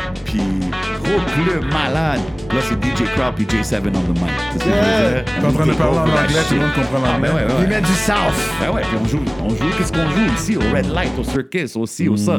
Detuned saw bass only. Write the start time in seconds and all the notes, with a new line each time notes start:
Already playing: F#1
2.06 F#1
2.16 F#1
3.50 B1
5.62 B1
5.72 B1
7.05 F#1
9.17 F#1
9.28 F#1
10.61 B1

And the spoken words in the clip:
Puis, gros club malade. Puis là, c'est DJ Crowd puis J7 on the mic. Tu sais ce que je veux dire? T'es en train de parler en anglais, tout le monde comprend Ah, ben l'anglais. ouais, ouais, Ils ouais. mettent du South. Ben ouais, puis on joue, on joue, qu'est-ce qu'on joue ici? Au Red Light, au Circus, aussi, au ça.